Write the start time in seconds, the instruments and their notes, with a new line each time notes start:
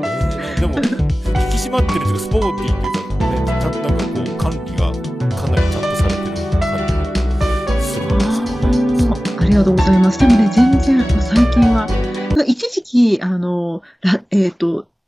Already playing: synth keys F#3 D4 E4 B4
0.03 grand piano E5, open hi-hat
0.21 analog synth bass D2, kick, closed hi-hat
0.31 closed hi-hat
0.47 analog synth bass D2, closed hi-hat
0.57 analog synth bass D2, kick, closed hi-hat
0.73 closed hi-hat
0.83 snare, clap, closed hi-hat
0.99 analog synth bass D3, kick, closed hi-hat
1.10 kick, open hi-hat
1.25 analog synth bass G#1, synth keys F#3 D4 E4 B4, string section E4 F#4 B4, closed hi-hat
1.35 analog synth bass G1, synth keys G3 D4 F#4 B4, analog synth pad G3 B3 F#4, string section F#4 G4 B4, grand piano F#5, kick, closed hi-hat
1.52 closed hi-hat
1.62 closed hi-hat
1.78 analog synth bass D2, synth keys G3 D4 F#4 B4, string section F#4 G4 B4, kick, closed hi-hat
1.89 analog synth bass G2, grand piano C#6, snare, clap, closed hi-hat
2.05 analog synth bass G2, closed hi-hat
2.15 open hi-hat
2.31 analog synth bass G1, kick, closed hi-hat
2.42 grand piano B5, closed hi-hat
2.57 analog synth bass G1, string section F#4 G4 B4, closed hi-hat
2.68 analog synth bass G1, kick, closed hi-hat
2.84 grand piano B5, closed hi-hat
2.94 snare, clap, closed hi-hat
3.10 analog synth bass G1, closed hi-hat
3.19 analog synth bass B1, analog synth pad E3 A4, synth keys A3 E4 F#4 B4, string section E4 A4 B4, grand piano A5, kick, open hi-hat
3.36 analog synth bass C2, closed hi-hat
3.46 analog synth bass B1, string section E4 A4 B4, grand piano E5, closed hi-hat
3.62 closed hi-hat
3.73 string section E4 A4 B4, closed hi-hat
3.88 analog synth bass E2, synth keys A3 E4 F#4 B4, kick, closed hi-hat
3.99 analog synth bass B2, snare, clap, closed hi-hat
4.15 analog synth bass B2, closed hi-hat
4.26 snare, closed hi-hat
4.42 analog synth bass B1, kick, closed hi-hat
4.52 closed hi-hat
4.68 analog synth bass B1, closed hi-hat
4.78 analog synth bass B1, kick, closed hi-hat
4.94 closed hi-hat
5.04 closed hi-hat, high tom
5.20 analog synth bass B2, synth keys C#5 F#5, closed hi-hat, mid tom
5.31 synth keys B4 E5, mid tom, open hi-hat
5.47 analog synth bass F2, synth keys F#4 B4, closed hi-hat, floor tom
5.57 analog synth bass E2, analog synth pad D3 G3 F#4, synth keys G3 E4 F#4 D5, string section F#4 G4 D5, grand piano B4, kick, closed hi-hat, crash, tambourine
5.73 closed hi-hat
5.83 grand piano D5, closed hi-hat
5.99 analog synth bass E2, synth keys G3 E4 F#4 D5, string section F#4 G4 D5, kick, closed hi-hat
6.09 snare, clap, closed hi-hat, tambourine
6.26 closed hi-hat
6.36 analog synth bass E2, open hi-hat, tambourine
6.52 analog synth bass E2, synth keys G3 E4 F#4 D5, kick, closed hi-hat
6.61 grand piano E5, closed hi-hat, tambourine
6.78 analog synth bass D2, string section F#4 G4 D5, closed hi-hat
6.88 analog synth bass D2, kick, closed hi-hat, tambourine
7.05 closed hi-hat
7.15 analog synth bass B1, snare, clap, closed hi-hat, tambourine
7.31 closed hi-hat
7.41 analog synth bass B1, string section F#4 G4 D5, grand piano D5, kick, open hi-hat, tambourine
7.57 closed hi-hat
7.67 analog synth bass A1, analog synth pad C#3 B3 G4, synth keys A3 C#4 G4 B4, string section G4 B4 C#5, grand piano C#5, closed hi-hat, tambourine
7.83 closed hi-hat
7.94 string section G4 B4 C#5, closed hi-hat
8.10 analog synth bass A1, synth keys A3 C#4 G4 B4, kick, closed hi-hat
8.20 snare, clap, closed hi-hat, tambourine
8.36 closed hi-hat
8.46 analog synth bass G1, open hi-hat, tambourine
8.62 analog synth bass G1, synth keys A3 C#4 G4 B4, kick, closed hi-hat
8.73 closed hi-hat, tambourine
8.89 analog synth bass A1, closed hi-hat
8.99 analog synth bass A1, kick, closed hi-hat, tambourine
9.15 closed hi-hat
9.25 snare, clap, closed hi-hat, tambourine
9.41 analog synth bass A1, kick, closed hi-hat
9.52 analog synth bass E2, kick, open hi-hat, tambourine
9.68 analog synth bass D#2, closed hi-hat
9.77 analog synth bass D2, analog synth pad E3 F#3 C#5, synth keys F#3 D4 E4 C#5, string section E4 F#4 C#5, grand piano A5, kick, closed hi-hat, tambourine
9.93 closed hi-hat
10.04 closed hi-hat
10.19 analog synth bass D2, synth keys F#3 D4 E4 C#5, string section E4 F#4 C#5, grand piano G5, kick, closed hi-hat
10.30 snare, clap, closed hi-hat, tambourine
10.46 closed hi-hat
10.56 analog synth bass D2, grand piano F#5, open hi-hat, tambourine
10.72 analog synth bass D2, synth keys F#3 D4 E4 C#5, kick, closed hi-hat
10.83 closed hi-hat, tambourine
10.99 analog synth bass C#2, string section E4 F#4 C#5, closed hi-hat
11.09 analog synth bass C#2, kick, closed hi-hat, tambourine
11.25 closed hi-hat
11.36 analog synth bass B1, grand piano D5, snare, clap, closed hi-hat, tambourine
11.52 closed hi-hat
11.57 grand piano G5
11.62 analog synth bass B1, string section E4 F#4 C#5, grand piano F#5, kick, open hi-hat, tambourine
11.78 closed hi-hat
11.88 analog synth bass G1, synth keys G3 D4 F#4 B4, analog synth pad G3 B3 F#4, string section F#4 G4 B4, closed hi-hat, tambourine
12.04 closed hi-hat
12.14 string section F#4 G4 B4, closed hi-hat
12.30 analog synth bass G1, synth keys G3 D4 F#4 B4, kick, closed hi-hat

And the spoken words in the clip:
ええなでも、引き締まってるというか、スポーティーというか、ね、ちゃんとなんかこう、管理がかなりちゃんとされてる感じもするんですけどね。そありがとうございます。でもね、全然、まあ最近は、一時期、あの、らえっ、と、